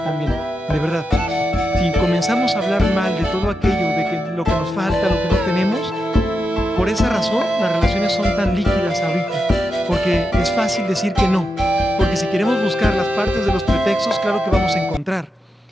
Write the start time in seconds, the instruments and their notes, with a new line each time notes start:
Already playing: nylon-string guitar E3, violin B4, pan flute E5
0.06 charango E4 B4 G5
0.26 nylon-string guitar B3 E4, charango E4 G4 B4 E5 G5, violin B4, pan flute E5, bombo low
0.30 nylon-string guitar G4
0.68 charango E4 B4 E5 G5, bombo rim, bombo low
0.89 charango E4 B4 G5
1.10 nylon-string guitar E3, charango E4 A4 D5 E5 F#5, violin D5, pan flute F#5, bombo low
1.17 violin F#5, pan flute A5
1.27 violin D5, pan flute F#5
1.52 charango E4 D5 E5 F#5, violin D5, bombo low
1.57 pan flute F#5
1.73 charango E4 D5 F#5, bombo low
1.93 charango E4 A4 D5 E5 F#5, bombo low
1.99 violin A4, pan flute D5
2.19 violin D5, pan flute F#5
2.35 charango E4 D5 E5 F#5
2.57 charango E4 D5 F#5, violin B4, pan flute E5
2.79 nylon-string guitar A3 D4 F#4, charango E4 A4 D5 E5 F#5, violin A4, pan flute D5, bombo low
3.03 violin B4, pan flute E5
3.22 charango E4 D5 E5 F#5, violin A4, pan flute D5, bombo low
3.42 charango E4 D5 F#5, bombo low
3.62 nylon-string guitar A3 D4, charango E4 A4 D5 E5 F#5, bombo low
3.66 nylon-string guitar F#4, violin D5, pan flute F#5
4.05 charango E4 D5 E5 F#5
4.25 charango E4 D5 F#5
4.45 nylon-string guitar E3, charango E4 A4 C5 E5 A5, pan flute E5, bombo low
4.50 violin C5
4.87 charango E4 C5 E5 A5, bombo low
4.91 violin B4, pan flute D5
5.09 charango E4 C5 A5, bombo low
5.29 charango E4 A4 C5 E5 A5, violin A4, pan flute C5, bombo low
5.71 charango E4 C5 E5 A5, violin E4, pan flute A4
5.92 charango E4 C5 A5, violin E4, pan flute A4
6.13 nylon-string guitar A3 C4 E4, charango E4 A4 C5 E5 A5, bombo low
6.55 charango E4 C5 E5 A5, bombo low
6.76 charango E4 C5 A5, bombo low
6.97 nylon-string guitar A3 C4 E4, charango E4 A4 C5 E5 A5, violin C5, pan flute E5, bombo low
7.38 charango E4 C5 E5 A5, bombo rim
7.60 charango E4 C5 A5
7.81 nylon-string guitar F3, charango F4 G4 B4 D5, violin D5, pan flute F5, bombo low
8.22 charango F4 B4 D5 E5, violin D5, pan flute F5, bombo low
8.44 charango F4 B4 E5, bombo low
8.64 charango F4 G4 B4 D5 E5, violin G4, pan flute D5, bombo low
8.87 violin D5, pan flute F5
9.07 charango F4 B4 D5 E5
9.28 charango F4 B4 E5, violin B4, pan flute E5
9.49 nylon-string guitar B3 F4 G4, charango F4 G4 B4 D5 E5, violin G4, pan flute D5, bombo low
9.71 violin B4, pan flute E5
9.84 violin B4, pan flute E5
9.91 charango F4 B4 D5 E5, violin A4, pan flute D5, bombo low
10.11 charango F4 B4 E5, bombo low
10.32 nylon-string guitar B3 F4 G4, charango F4 G4 B4 D5, violin D5, pan flute F5, bombo low
10.74 charango F4 B4 D5 E5
10.95 charango F4 B4 E5
11.15 nylon-string guitar E3, charango E4 G4 C5 E5 G5, violin C5, pan flute G5, bombo low
11.57 charango E4 C5 E5 G5, violin D5, pan flute G5, bombo low
11.78 charango E4 C5 G5, bombo low
11.99 charango E4 G4 C5 E5 G5, violin G4, pan flute D5, bombo low
12.41 charango E4 C5 E5 G5, violin G4, pan flute C5
12.63 charango E4 C5 G5
12.83 nylon-string guitar C4 E4 G4, charango E4 G4 C5 E5 G5, bombo low
13.26 charango E4 C5 E5 G5, bombo low
13.48 charango E4 C5 G5, bombo low
13.67 nylon-string guitar C4 E4 G4, charango E4 G4 C5 E5 G5, violin C5, pan flute E5, bombo low
14.11 charango E4 C5 E5 G5, bombo rim
14.31 charango E4 C5 G5
14.51 nylon-string guitar E3, charango E4 A4 D5 E5 F#5, violin D5, pan flute F#5, bombo low
14.92 pan flute F#5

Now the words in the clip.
también. De verdad. Si comenzamos a hablar mal de todo aquello, de lo que nos falta, lo que no tenemos, por esa razón las relaciones son tan líquidas ahorita, porque es fácil decir que no, porque si queremos buscar las partes de los pretextos, claro que vamos a encontrar.